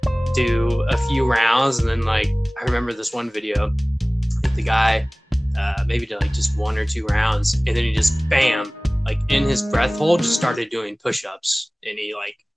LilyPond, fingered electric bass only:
\new Staff \with { instrumentName = "Fingered electric bass" } { \clef bass \time 4/4 \key f \minor \tempo 4 = 68 f,,8 aes,,8 c,8 r8 f,,8 g,,16 r4 r16 | des,8 bes,,8 c,8. r16 des,8 c,16 r16 des,4 | aes,,8 c,8 ees,8 r8 aes,,8 bes,,16 r4 r16 | }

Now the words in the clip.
do a few rounds, and then like I remember this one video, I think the guy uh, maybe to like just one or two rounds, and then he just bam, like in his breath hold, just started doing push-ups, and he like